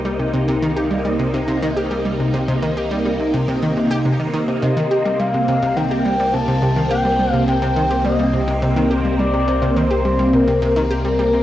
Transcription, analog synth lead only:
4.62 5.21 D#5 medium
5.19 5.78 F5 loud
5.76 6.35 G5 loud
6.33 6.90 A5 loud
6.91 7.32 G5 loud
7.32 7.44 F5 loud
7.48 8.01 G5 loud
8.05 8.87 D#5 medium
9.19 9.78 D5 loud
9.76 10.35 C5 loud
10.34 11.42 A#4 loud

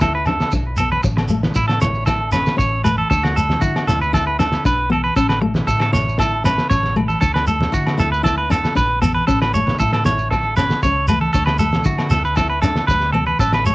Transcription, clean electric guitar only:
0.02 0.14 A4 medium
0.15 0.26 B4 medium
0.27 0.51 A4 medium
0.78 0.90 A4 medium
0.92 1.03 B4 medium
1.03 muted clean electric guitar stroke medium
1.17 muted clean electric guitar stroke medium
1.56 1.68 E4 medium
1.68 1.80 A4 medium
1.82 2.06 C#5 medium
2.06 2.31 A4 medium
2.33 2.57 B4 medium
2.58 2.83 C#5 medium
2.84 2.97 B4 medium
2.98 3.09 A4 medium
3.10 3.22 A4 medium
3.23 3.35 F#4 medium
3.36 3.60 A4 medium
3.61 3.86 F#4 medium
3.87 4.00 A4 medium
4.01 4.13 B4 medium
4.14 4.26 A4 medium
4.27 4.38 B4 medium
4.39 4.63 A4 medium
4.66 4.90 B4 medium
4.91 5.03 A4 medium
5.03 5.15 B4 medium
5.16 5.28 A4 medium
5.29 5.41 B4 medium
5.41 muted clean electric guitar stroke medium
5.67 5.80 A4 medium
5.82 5.93 A4 medium
5.93 6.18 C#5 medium
6.20 6.44 A4 medium
6.45 6.69 B4 medium
6.69 6.94 C#5 medium
7.08 7.20 A4 medium
7.21 7.34 A4 medium
7.34 7.47 B4 medium
7.48 7.72 A4 medium
7.74 7.98 F#4 medium
8.00 8.11 A4 medium
8.12 8.24 B4 medium
8.24 8.37 A4 medium
8.38 8.50 B4 medium
8.51 8.76 A4 medium
8.76 9.01 B4 medium
9.02 9.14 A4 medium
9.15 9.27 B4 medium
9.27 9.40 A4 medium
9.42 9.53 B4 medium
9.54 9.78 C#5 medium
9.80 9.92 A4 medium
9.93 10.05 A4 medium
10.06 10.30 C#5 medium
10.30 10.55 A4 medium
10.56 10.81 B4 medium
10.83 11.07 C#5 medium
11.08 11.21 B4 medium
11.21 11.32 A4 medium
11.33 11.46 A4 medium
11.46 11.59 B4 medium
11.59 11.84 A4 medium
11.86 12.10 F#4 medium
12.11 12.24 A4 medium
12.25 12.37 B4 medium
12.37 12.49 A4 medium
12.50 12.61 B4 medium
12.62 12.87 A4 medium
12.87 13.12 B4 medium
13.13 13.26 A4 medium
13.27 13.39 B4 medium
13.40 13.53 A4 medium
13.54 13.66 B4 medium
13.67 13.75 C#5 medium

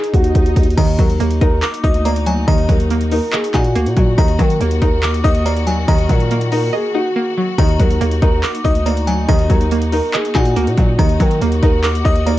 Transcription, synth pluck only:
0.78 1.84 D#3 loud
0.99 2.05 F#3 medium
1.20 2.04 A#3 medium
1.41 1.82 D#4 medium
1.63 2.69 A#4 loud
1.83 2.90 D#4 medium
2.05 2.89 A#3 medium
2.26 2.67 F#3 medium
2.48 3.54 D#3 loud
2.69 3.75 F#3 medium
2.91 3.74 A#3 medium
3.12 3.53 D#4 medium
3.33 4.18 D#5 loud
3.54 4.18 D#4 medium
3.75 4.18 A#3 loud
3.97 4.18 F#3 medium
4.18 5.24 D#3 medium
4.39 5.45 F#3 medium
4.61 5.45 A#3 medium
4.82 5.22 D#4 medium
5.03 6.09 A#4 loud
5.24 6.30 D#4 medium
5.46 6.30 A#3 medium
5.67 6.09 F#3 medium
5.88 6.95 D#3 loud
6.10 7.16 F#3 medium
6.31 7.15 A#3 loud
6.52 6.93 D#4 medium
6.73 7.58 D#5 loud
6.94 7.58 D#4 medium
7.16 7.58 A#3 loud
7.38 7.59 F#3 medium
7.59 8.65 D#3 loud
7.80 8.86 F#3 medium
8.01 8.85 A#3 medium
8.22 8.63 D#4 medium
8.43 9.50 A#4 loud
8.64 9.71 D#4 medium
8.86 9.70 A#3 medium
9.07 9.48 F#3 medium
9.29 10.35 D#3 loud
9.49 10.56 F#3 medium
9.72 10.55 A#3 medium
9.93 10.34 D#4 medium
10.14 10.99 D#5 medium
10.35 10.99 D#4 medium
10.56 10.99 A#3 loud
10.78 10.99 F#3 medium
10.99 12.05 D#3 loud
11.20 12.26 F#3 medium
11.42 12.25 A#3 medium
11.63 12.03 D#4 medium
11.84 12.38 A#4 loud
12.04 12.38 D#4 medium
12.27 12.38 A#3 medium

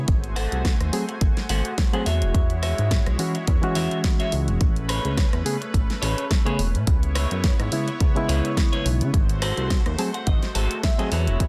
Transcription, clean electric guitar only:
0.36 0.72 G#4 medium
0.36 0.72 A4 loud
0.36 0.72 C5 medium
0.36 0.72 F#5 loud
1.09 muted clean electric guitar stroke loud
1.21 muted clean electric guitar stroke soft
1.50 1.72 G#4 medium
1.50 1.72 A4 loud
1.50 1.72 C5 loud
1.50 1.72 F#5 loud
1.93 2.05 G#4 medium
1.93 2.06 A4 medium
1.93 2.06 C5 medium
1.93 2.06 F#5 medium
2.06 2.53 F#4 medium
2.06 2.53 G#4 medium
2.06 2.53 C#5 medium
2.06 2.53 E5 medium
2.63 2.99 F#4 medium
2.63 2.99 G#4 medium
2.63 2.99 C#5 loud
2.63 2.99 E5 loud
3.35 muted clean electric guitar stroke medium
3.48 muted clean electric guitar stroke soft
3.76 3.98 F#4 loud
3.76 3.98 G#4 medium
3.76 3.98 C#5 loud
3.76 3.98 E5 loud
4.19 4.33 F#4 medium
4.19 4.32 G#4 medium
4.19 4.32 C#5 medium
4.19 4.33 E5 medium
4.48 muted clean electric guitar stroke soft
4.89 5.25 G#4 loud
4.89 5.25 A4 medium
4.89 5.25 B4 loud
4.89 5.25 C#5 loud
5.61 muted clean electric guitar stroke medium
5.74 muted clean electric guitar stroke soft
6.02 6.24 G#4 loud
6.02 6.24 A4 loud
6.02 6.24 B4 loud
6.02 6.24 C#5 loud
6.46 6.59 G#4 medium
6.46 6.59 A4 medium
6.46 6.59 B4 medium
6.46 6.59 C#5 medium
6.74 muted clean electric guitar stroke soft
7.15 7.52 E4 medium
7.15 7.52 G#4 medium
7.15 7.52 B4 loud
7.15 7.52 C#5 loud
7.88 muted clean electric guitar stroke medium
8.00 muted clean electric guitar stroke soft
8.29 8.51 E4 loud
8.29 8.51 G#4 loud
8.29 8.51 B4 loud
8.29 8.51 C#5 loud
8.72 8.85 E4 medium
8.72 8.85 G#4 medium
8.72 8.85 B4 medium
8.72 8.85 C#5 medium
9.01 muted clean electric guitar stroke soft
9.42 9.78 F#4 loud
9.42 9.78 G#4 loud
9.42 9.78 A4 loud
9.42 9.78 C5 loud
9.99 10.13 A5 medium
10.14 10.26 F#5 medium
10.14 muted clean electric guitar stroke medium
10.27 10.80 D#5 medium
10.27 muted clean electric guitar stroke soft
10.55 10.77 F#4 medium
10.55 10.77 G#4 medium
10.55 10.77 A4 loud
10.55 10.77 C5 loud
10.84 11.11 E5 medium
10.99 11.11 F#4 medium
10.99 11.11 G#4 medium
10.99 11.12 A4 medium
10.99 11.12 D#5 medium
11.12 11.48 E4 medium
11.12 11.48 F#4 medium
11.12 11.48 G#4 medium
11.12 11.48 C#5 loud

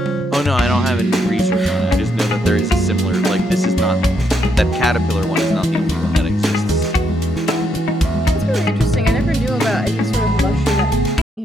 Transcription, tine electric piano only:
0.00 0.39 C#3 medium
0.00 0.39 F3 medium
0.00 0.39 F4 medium
0.00 0.39 C5 medium
0.59 1.39 G#3 medium
0.59 1.40 A#3 medium
0.59 1.39 F4 medium
0.59 1.40 F#4 medium
1.15 1.39 F5 medium
1.40 1.65 C#5 medium
1.67 1.92 C#5 medium
2.44 2.64 F3 medium
2.44 2.65 G#3 medium
2.44 2.65 A#3 medium
2.44 2.65 F#4 medium
2.72 3.51 G#3 medium
2.72 3.52 A#3 medium
2.72 3.51 F4 medium
2.72 3.52 F#4 medium
3.27 3.52 F5 medium
3.51 3.77 C#5 medium
3.79 3.94 C#5 medium
4.58 5.42 E3 medium
4.58 5.42 G#3 medium
4.58 5.42 D#4 medium
4.58 5.43 F#4 medium
4.58 4.70 A#5 medium
4.72 4.84 G5 medium
4.85 5.22 G#5 medium
5.25 5.37 D#5 medium
5.39 5.51 C#5 medium
5.51 5.58 E5 medium
6.69 6.89 E3 medium
6.69 6.89 G#3 medium
6.69 6.89 D#4 medium
6.69 6.90 G#4 medium
6.95 7.75 E3 medium
6.95 7.75 G#3 medium
6.95 7.76 D#4 medium
6.95 7.76 G#4 medium
7.50 7.98 F#5 medium
8.05 8.29 E5 medium
8.29 9.04 D#5 medium
8.80 9.00 E3 medium
8.80 9.00 G#3 medium
8.80 9.01 D#4 medium
8.80 9.01 G#4 medium
9.06 9.85 C#3 medium
9.06 9.86 A3 medium
9.06 9.86 B3 medium
9.06 9.86 G#4 medium
9.06 9.33 C#5 medium
10.14 10.62 B5 medium
10.67 10.92 A5 medium
10.91 11.11 C#3 medium
10.91 11.11 A3 medium
10.91 11.12 B3 medium
10.91 11.11 G#4 medium
10.91 11.21 G#5 medium
11.17 11.21 C#3 medium
11.17 11.21 A3 medium

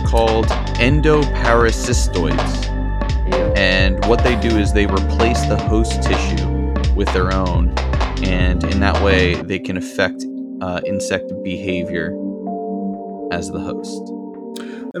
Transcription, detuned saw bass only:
0.00 0.42 C2 loud
0.43 1.37 G1 loud
1.37 1.82 G1 medium
1.92 4.17 G1 loud
4.19 5.57 D2 medium
5.67 7.92 C2 loud
7.94 8.48 G1 loud
8.49 9.32 D#2 medium

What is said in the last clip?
called endoparasitoids Ew. and what they do is they replace the host tissue with their own and in that way they can affect uh, insect behavior as the host I